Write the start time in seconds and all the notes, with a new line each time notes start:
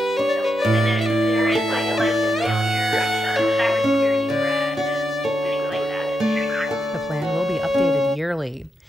Already playing: G3 D4 G4 B4
0.17 D4 C#5
0.29 C#5 D5
0.43 B4 C#5
0.59 D5
0.65 A2
1.01 E5
1.06 E4 D5
1.52 A4 E5
1.98 E4 D5
2.43 A2 F#5
2.93 A4
3.36 E4 C#5
3.84 C#4
4.29 D3 D5
4.77 F#4 D5
5.24 A4 C#5
5.72 F#4 C#5
6.20 A3 D5
6.71 A4
7.22 F#4 C#5
7.74 C#4